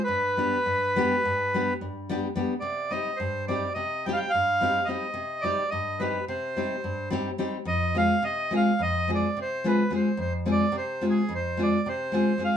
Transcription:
0.04 1.74 B4 loud
0.08 0.51 G2 medium
0.37 0.56 G3 medium
0.37 0.57 B3 soft
0.37 0.56 D4 medium
0.37 0.57 G4 medium
0.66 1.09 G2 medium
0.96 1.14 G3 medium
0.96 1.14 B3 medium
0.96 1.15 D4 medium
0.96 1.15 G4 medium
1.25 1.67 G2 medium
1.54 1.72 G3 medium
1.54 1.72 B3 medium
1.54 1.72 D4 medium
1.54 1.72 G4 medium
1.81 2.22 G2 medium
2.09 2.27 G3 medium
2.09 2.27 B3 medium
2.09 2.27 D4 medium
2.09 2.28 G4 medium
2.36 2.53 G3 medium
2.36 2.53 B3 medium
2.36 2.53 D4 medium
2.36 2.54 G4 medium
2.60 3.05 C3 medium
2.60 2.92 D5 medium
2.90 3.09 G3 medium
2.90 3.10 C4 medium
2.90 3.10 D#4 medium
2.90 3.10 G4 medium
2.90 3.19 D#5 loud
3.17 3.62 G2 medium
3.17 3.45 C5 medium
3.48 3.66 G3 medium
3.48 3.67 C4 medium
3.48 3.67 D#4 medium
3.48 3.68 G4 medium
3.48 3.73 D5 medium
3.74 4.19 C3 medium
3.74 4.06 D#5 loud
4.06 4.24 G3 medium
4.06 4.24 C4 medium
4.06 4.25 D#4 medium
4.06 4.25 G4 medium
4.06 4.12 G5 medium
4.13 4.19 F5 medium
4.13 4.32 G5 medium
4.30 4.88 F5 loud
4.34 4.75 G2 medium
4.61 4.79 G3 medium
4.61 4.79 C4 medium
4.61 4.79 D#4 medium
4.61 4.80 G4 medium
4.85 5.05 G3 medium
4.85 5.06 C4 medium
4.85 5.06 D#4 soft
4.85 5.44 D#5 medium
4.90 5.06 G4 medium
5.14 5.56 C3 medium
5.41 5.62 G3 medium
5.41 5.62 C4 medium
5.41 5.62 D#4 medium
5.41 5.70 D5 loud
5.46 5.63 G4 medium
5.70 6.14 G2 medium
5.70 6.01 D#5 medium
6.00 6.18 G3 medium
6.00 6.18 C4 medium
6.00 6.19 D#4 medium
6.00 6.19 G4 medium
6.00 6.25 B4 medium
6.28 6.71 C3 medium
6.28 7.09 C5 medium
6.57 6.75 G3 medium
6.57 6.75 C4 medium
6.57 6.76 D#4 medium
6.57 6.76 G4 medium
6.84 7.25 G2 medium
7.10 7.29 G3 medium
7.10 7.30 C4 medium
7.10 7.30 D#4 medium
7.10 7.30 G4 medium
7.38 7.56 G3 medium
7.38 7.56 C4 medium
7.38 7.57 D#4 medium
7.38 7.57 G4 medium
7.65 8.08 F2 medium
7.65 7.97 D#5 loud
7.95 8.13 G#3 medium
7.95 8.13 C4 medium
7.95 8.14 F4 medium
7.95 8.14 G#4 medium
7.95 8.24 F5 loud
8.23 8.65 C3 medium
8.23 8.54 D#5 loud
8.51 8.69 G#3 medium
8.51 8.70 C4 medium
8.51 8.70 F4 medium
8.51 8.71 G#4 medium
8.56 8.82 F5 medium
8.79 9.22 F2 medium
8.79 9.11 D#5 loud
9.08 9.26 G#3 medium
9.08 9.27 C4 medium
9.08 9.27 F4 medium
9.08 9.27 G#4 medium
9.15 9.39 D5 medium
9.37 9.77 C3 medium
9.42 9.68 C5 loud
9.64 9.82 G#3 medium
9.64 9.82 C4 medium
9.64 9.82 F4 medium
9.64 9.82 G#4 medium
9.64 9.92 B4 medium
9.90 10.08 G#3 medium
9.90 10.08 C4 medium
9.90 10.08 F4 soft
9.90 10.09 G#4 medium
9.96 10.19 C5 medium
10.17 10.59 F2 medium
10.17 10.33 C5 medium
10.46 10.64 G#3 medium
10.46 10.64 C4 medium
10.46 10.64 F4 medium
10.46 10.65 G#4 medium
10.52 10.76 D5 loud
10.72 11.15 C3 medium
10.78 11.06 C5 medium
11.01 11.20 G#3 medium
11.01 11.20 C4 medium
11.01 11.20 F4 medium
11.01 11.21 G#4 medium
11.10 11.34 G#4 medium
11.29 11.72 F2 medium
11.35 11.63 C5 medium
11.57 11.76 G#3 medium
11.57 11.77 C4 medium
11.57 11.77 F4 medium
11.57 11.77 G#4 medium
11.62 11.88 D5 medium
11.86 12.27 C3 medium
11.86 12.43 C5 medium
12.12 12.30 G#3 medium
12.12 12.31 C4 medium
12.12 12.31 F4 medium
12.12 12.32 G#4 medium
12.38 12.56 G#3 medium
12.38 12.56 C4 medium
12.38 12.56 F4 soft
12.38 12.56 G#4 medium
12.45 12.56 F5 medium

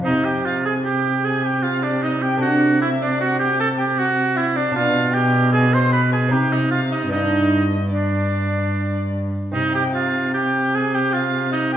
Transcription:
0.03 4.72 C3 soft
0.03 2.36 C4 soft
0.03 2.37 D#4 soft
0.03 0.26 D#4 medium
0.07 0.28 D#5 medium
0.25 0.47 G4 medium
0.25 0.46 G5 medium
0.45 0.65 F4 medium
0.45 0.55 F5 medium
0.65 0.74 G#4 medium
0.65 0.85 G#5 soft
0.85 1.26 G4 medium
0.85 1.27 G5 medium
1.24 1.45 G#4 medium
1.24 1.47 G#5 medium
1.44 1.64 G4 medium
1.44 1.65 G5 medium
1.63 1.84 F4 medium
1.63 1.83 F5 medium
1.83 2.04 D4 medium
1.83 2.03 D5 medium
2.02 2.24 D#4 medium
2.02 2.12 D#5 medium
2.22 2.41 G4 medium
2.22 2.44 G5 medium
2.38 4.69 A3 soft
2.38 4.70 D4 soft
2.42 2.80 F#4 medium
2.42 2.82 F#5 medium
2.82 2.90 E4 medium
2.82 3.03 E5 medium
3.02 3.20 D4 medium
3.02 3.23 D5 medium
3.20 3.39 F#4 medium
3.20 3.40 F#5 medium
3.39 3.59 G4 medium
3.39 3.61 G5 medium
3.59 3.69 A4 medium
3.59 3.77 A5 medium
3.78 4.00 G4 medium
3.78 3.86 G5 medium
3.97 4.38 F#4 medium
3.97 4.35 F#5 medium
4.36 4.58 E4 medium
4.36 4.44 E5 medium
4.56 4.75 D4 medium
4.56 4.75 D5 medium
4.72 6.28 B2 soft
4.72 6.33 B2 medium
4.72 6.26 D4 soft
4.72 5.16 F4 medium
4.72 5.13 F5 medium
5.14 5.52 G4 medium
5.14 5.52 G5 medium
5.53 5.75 G#4 medium
5.53 5.62 G#5 medium
5.74 5.92 C5 medium
5.74 5.93 C6 medium
5.92 6.12 B4 medium
5.92 6.01 B5 medium
6.12 6.33 G#4 medium
6.12 6.20 G#5 medium
6.29 7.08 C3 soft
6.29 7.11 C3 medium
6.29 7.08 C4 soft
6.29 7.09 D#4 soft
6.29 6.54 G4 medium
6.29 6.51 G5 medium
6.52 6.70 D#4 medium
6.52 6.60 D#5 medium
6.71 6.80 F4 medium
6.71 6.93 F5 medium
6.91 7.11 D#4 medium
6.91 7.12 D#5 medium
7.09 9.30 G2 soft
7.09 9.31 G2 soft
7.09 9.50 B3 soft
7.09 9.50 D4 soft
7.09 7.64 D#4 medium
7.13 7.92 D#5 medium
7.93 9.10 D4 medium
7.93 9.12 D5 soft
9.52 11.77 C3 soft
9.52 11.77 C3 medium
9.52 11.77 C4 soft
9.52 11.77 D#4 soft
9.52 9.73 D#4 medium
9.52 9.74 D#5 medium
9.74 9.84 G4 medium
9.74 9.94 G5 medium
9.94 10.33 F4 medium
9.94 10.34 F5 medium
10.34 10.76 G4 medium
10.34 10.76 G5 medium
10.74 10.96 G#4 medium
10.74 10.96 G#5 medium
10.94 11.15 G4 medium
10.94 11.16 G5 medium
11.14 11.52 F4 medium
11.14 11.52 F5 medium
11.52 11.72 D#4 medium
11.52 11.60 D#5 medium
11.72 11.77 G4 medium
11.72 11.77 G5 medium

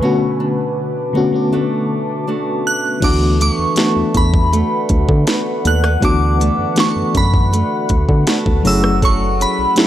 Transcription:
0.00 3.02 B2 medium
0.00 1.03 D3 medium
0.00 1.04 A3 medium
0.00 1.04 B3 medium
0.00 1.05 C#4 medium
0.00 1.15 F#4 medium
0.00 1.55 B4 medium
0.00 2.98 B4 medium
0.00 3.00 A5 medium
0.00 3.00 D6 medium
0.05 1.06 F#4 loud
0.40 1.53 D4 medium
1.13 1.30 D3 medium
1.13 1.32 A3 medium
1.13 1.32 B3 medium
1.13 1.33 C#4 medium
1.13 1.53 F#4 medium
1.17 1.33 F#4 loud
1.31 2.68 D3 medium
1.31 2.69 A3 medium
1.31 2.70 B3 medium
1.31 2.70 C#4 medium
1.36 2.71 F#4 medium
1.52 2.27 A3 medium
1.52 2.28 D4 medium
1.52 2.28 F#4 medium
2.27 3.40 A3 medium
2.27 3.78 D4 medium
2.27 3.03 F#4 medium
2.67 3.01 F#6 loud
3.00 3.51 D2 loud
3.00 6.01 D3 medium
3.00 3.69 E3 medium
3.00 3.70 A3 medium
3.00 3.70 B3 medium
3.00 3.71 D4 medium
3.00 3.78 F#4 medium
3.00 8.61 B4 medium
3.00 8.61 D5 medium
3.00 9.86 F#5 medium
3.00 3.42 D6 loud
3.00 kick loud
3.00 closed hi-hat medium
3.00 crash loud
3.05 3.71 F#4 medium
3.40 3.77 A3 medium
3.40 3.53 D6 loud
3.40 closed hi-hat medium
3.53 4.18 C#6 loud
3.59 3.66 E2 soft
3.76 5.12 E3 medium
3.76 5.13 A3 medium
3.76 4.52 A3 medium
3.76 5.13 B3 medium
3.76 5.27 B3 medium
3.76 5.14 D4 medium
3.76 5.28 F#4 medium
3.76 snare loud
3.76 closed hi-hat medium
3.80 5.15 F#4 medium
3.96 4.04 E2 soft
4.14 4.63 E2 medium
4.14 5.71 B5 loud
4.14 kick medium
4.14 closed hi-hat medium
4.34 kick loud
4.53 5.27 A3 medium
4.53 closed hi-hat medium
4.89 5.06 D2 medium
4.89 kick loud
4.89 closed hi-hat medium
5.09 5.25 D3 loud
5.09 kick medium
5.27 5.65 A3 medium
5.27 5.65 B3 medium
5.27 6.03 F#4 medium
5.27 snare loud
5.27 closed hi-hat medium
5.65 5.97 D#2 medium
5.65 5.84 A3 medium
5.65 6.05 F#6 loud
5.65 closed hi-hat medium
5.84 6.77 B3 medium
5.84 cross-stick loud
6.00 6.51 D2 loud
6.00 8.72 D3 medium
6.00 6.69 E3 medium
6.00 6.70 A3 medium
6.00 6.70 B3 medium
6.00 6.71 D4 medium
6.00 6.78 F#4 medium
6.00 kick loud
6.00 closed hi-hat medium
6.05 6.72 F#4 medium
6.05 6.81 D6 loud
6.40 6.77 A3 medium
6.40 closed hi-hat medium
6.59 6.66 F#2 soft
6.76 8.12 E3 medium
6.76 8.13 A3 medium
6.76 7.52 A3 medium
6.76 8.13 B3 medium
6.76 8.27 B3 medium
6.76 8.14 D4 medium
6.76 8.28 F#4 medium
6.76 snare loud
6.76 closed hi-hat medium
6.80 8.15 F#4 medium
6.80 7.17 C#6 loud
6.96 7.04 F#2 soft
7.15 7.63 F#2 medium
7.15 8.71 B5 loud
7.15 kick medium
7.15 closed hi-hat medium
7.34 kick loud
7.53 8.27 A3 medium
7.53 closed hi-hat medium
7.89 8.06 D2 medium
7.89 kick medium
7.89 closed hi-hat medium
8.09 8.25 D3 loud
8.09 kick medium
8.27 8.64 A3 medium
8.27 8.73 B3 medium
8.27 9.78 F#4 medium
8.27 snare loud
8.27 closed hi-hat medium
8.46 8.62 D2 loud
8.46 kick medium
8.63 9.46 F#1 loud
8.63 9.66 F#3 medium
8.63 9.01 F#3 medium
8.63 9.66 A3 medium
8.63 9.86 A3 medium
8.63 9.67 C#4 medium
8.63 9.67 E4 medium
8.63 9.86 E6 medium
8.63 open hi-hat medium
8.67 9.68 G#4 medium
8.67 9.01 E6 loud
8.84 cross-stick loud
9.02 9.86 F#3 medium
9.02 9.78 A4 medium
9.02 9.42 C#6 loud
9.02 kick loud
9.02 closed hi-hat medium
9.40 9.76 C#4 medium
9.40 9.86 B5 medium
9.40 closed hi-hat medium
9.59 9.66 B1 soft
9.75 9.86 F#3 medium
9.75 9.86 A3 medium
9.75 9.86 C#4 medium
9.75 9.86 E4 medium
9.75 9.86 A4 medium
9.75 snare loud
9.75 closed hi-hat medium
9.80 9.85 G4 medium

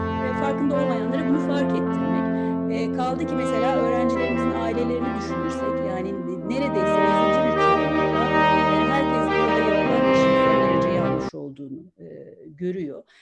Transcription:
0.00 3.03 F2 medium
0.00 0.68 C3 medium
0.00 0.68 A3 loud
0.00 0.68 A4 medium
0.71 0.90 F3 medium
0.71 0.90 C4 medium
0.71 0.89 C5 medium
0.92 1.01 C3 medium
0.92 1.11 A3 medium
0.92 1.10 A4 medium
1.12 1.29 C3 medium
1.12 1.29 A3 medium
1.12 1.29 A4 medium
1.30 1.57 A2 medium
1.30 1.56 F3 medium
1.30 1.43 F4 medium
1.58 1.85 A2 medium
1.58 1.84 F3 medium
1.58 1.85 F4 medium
1.86 2.70 C3 medium
1.86 2.68 A3 medium
1.86 2.70 A4 medium
3.01 6.15 E2 medium
3.01 4.11 E3 medium
3.01 4.11 C4 loud
3.01 4.10 C5 medium
4.13 4.32 G3 medium
4.13 4.23 E4 loud
4.13 4.31 E5 loud
4.33 4.50 E3 medium
4.33 4.52 C4 loud
4.33 4.41 C5 medium
4.51 4.60 E3 medium
4.51 4.70 C4 medium
4.51 4.69 C5 medium
4.69 4.83 C3 medium
4.69 4.85 G3 medium
4.69 4.84 G4 medium
4.99 5.12 A#2 medium
4.99 5.28 G3 loud
4.99 5.27 G4 medium
5.28 6.10 E3 medium
5.28 6.10 C4 loud
5.28 6.10 C5 medium
6.41 9.87 D#2 medium
6.41 7.52 G3 loud
6.41 7.53 D#4 loud
6.41 7.53 D#5 loud
7.56 7.75 A#3 loud
7.56 7.74 G4 loud
7.56 7.74 G5 loud
7.75 7.95 G3 medium
7.75 7.85 D#4 loud
7.75 7.93 D#5 medium
7.94 8.13 G3 loud
7.94 8.03 D#4 loud
7.94 8.11 D#5 medium
8.12 9.24 G3 loud
8.12 9.23 D#4 loud
8.12 9.23 D#5 loud
9.27 9.45 A#3 loud
9.27 9.45 G4 loud
9.27 9.36 G5 loud
9.47 9.65 G3 loud
9.47 9.65 D#4 loud
9.47 9.64 D#5 medium
9.66 9.84 G3 loud
9.66 9.84 D#4 loud
9.66 9.84 D#5 medium
9.84 11.29 C2 medium
9.84 9.91 C3 soft
9.84 10.99 E3 loud
9.84 10.96 C4 loud
9.84 11.01 C5 loud
9.92 9.98 C3 soft
10.00 10.06 C3 soft
10.07 10.13 C3 soft
10.15 10.21 C3 soft
10.22 10.29 C3 soft
10.30 10.36 C3 soft
10.37 10.44 C3 soft
10.45 10.51 C3 soft
10.52 10.58 C3 soft
10.59 10.65 C3 soft
10.66 10.73 C3 soft
10.74 10.79 C3 soft
10.81 10.87 C3 medium
10.89 10.96 C3 medium
10.97 11.03 C3 medium
10.97 11.18 C3 medium
10.97 11.08 G3 loud
11.01 11.11 C3 medium
11.01 11.10 G4 medium
11.12 11.18 C3 medium
11.19 11.29 A#2 medium
11.19 11.27 C3 medium
11.19 11.29 G3 medium
11.19 11.29 G4 medium

